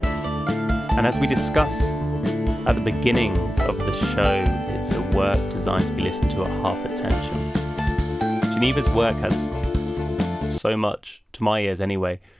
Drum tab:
CC |x---------------|----------------|----------------|----------------|
HH |----o---o---o---|o---o---o---o---|o---o---o---o---|o---o---o-------|
SD |----o-------o---|----o-------o---|----o-------o---|----o-----------|
BD |o-----o-o-----o-|o-----o-o-----o-|o-----o-o-----o-|o-------o-------|

CC |x-x-x-x-x-x-x-x-|x-x-x-x-x-x-x-x-|
HH |----------------|----------------|
SD |----o-------oo--|----o-------o-o-|
BD |o------oo-------|o------oo-------|